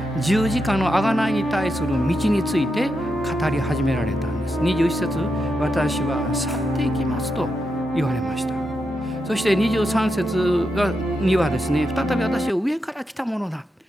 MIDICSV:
0, 0, Header, 1, 6, 480
1, 0, Start_track
1, 0, Tempo, 1052632
1, 1355, Time_signature, 4, 2, 24, 8
1, 5700, End_track
2, 0, Start_track
2, 0, Title_t, "Synth bell"
2, 0, Program_c, 0, 98
2, 0, Control_c, 0, 64, 127
2, 478, Note_on_c, 0, 60, 65
2, 3281, Control_c, 0, 64, 0
2, 3346, Control_c, 0, 64, 127
2, 3360, Note_off_c, 0, 60, 0
2, 4372, Note_on_c, 0, 67, 46
2, 5093, Note_on_c, 0, 69, 49
2, 5186, Note_off_c, 0, 67, 0
2, 5700, Note_off_c, 0, 69, 0
2, 5700, End_track
3, 0, Start_track
3, 0, Title_t, "Cello section"
3, 0, Program_c, 1, 48
3, 3266, Note_on_c, 1, 53, 70
3, 3948, Note_on_c, 1, 69, 71
3, 4049, Note_on_c, 1, 60, 81
3, 4876, Note_on_c, 1, 74, 63
3, 5700, Note_off_c, 1, 53, 0
3, 5700, Note_off_c, 1, 60, 0
3, 5700, Note_off_c, 1, 69, 0
3, 5700, Note_off_c, 1, 74, 0
3, 5700, End_track
4, 0, Start_track
4, 0, Title_t, "Duduk"
4, 0, Program_c, 2, 69
4, 0, Note_on_c, 2, 60, 85
4, 376, Note_on_c, 2, 62, 120
4, 383, Note_off_c, 2, 60, 0
4, 878, Note_on_c, 2, 63, 105
4, 885, Note_off_c, 2, 62, 0
4, 1360, Note_on_c, 2, 65, 122
4, 1367, Note_off_c, 2, 63, 0
4, 1838, Note_off_c, 2, 65, 0
4, 2063, Note_on_c, 2, 63, 107
4, 2304, Note_on_c, 2, 62, 127
4, 2311, Note_off_c, 2, 63, 0
4, 3024, Note_off_c, 2, 62, 0
4, 3027, Note_on_c, 2, 60, 87
4, 3254, Note_off_c, 2, 60, 0
4, 3269, Note_on_c, 2, 60, 115
4, 4199, Note_off_c, 2, 60, 0
4, 4199, Note_on_c, 2, 60, 56
4, 4234, Note_on_c, 2, 57, 108
4, 4241, Note_off_c, 2, 60, 0
4, 5071, Note_off_c, 2, 57, 0
4, 5207, Note_on_c, 2, 60, 122
4, 5700, Note_off_c, 2, 60, 0
4, 5700, End_track
5, 0, Start_track
5, 0, Title_t, "Synth texture"
5, 0, Program_c, 3, 99
5, 3270, Note_on_c, 3, 65, 84
5, 3274, Note_on_c, 3, 53, 81
5, 5700, Note_off_c, 3, 53, 0
5, 5700, Note_off_c, 3, 65, 0
5, 5700, End_track
6, 0, Start_track
6, 0, Title_t, "Synth drone"
6, 0, Program_c, 4, 95
6, 0, Note_on_c, 4, 38, 61
6, 0, Note_on_c, 4, 48, 68
6, 3268, Note_off_c, 4, 38, 0
6, 3273, Note_on_c, 4, 38, 67
6, 3322, Note_off_c, 4, 48, 0
6, 5700, Note_off_c, 4, 38, 0
6, 5700, End_track
0, 0, End_of_file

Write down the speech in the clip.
十字架の贖いに対する道について語り始められたんです。21節私は去っていきますと 言われました。そして23節にはですね再び私は上から来たものだ。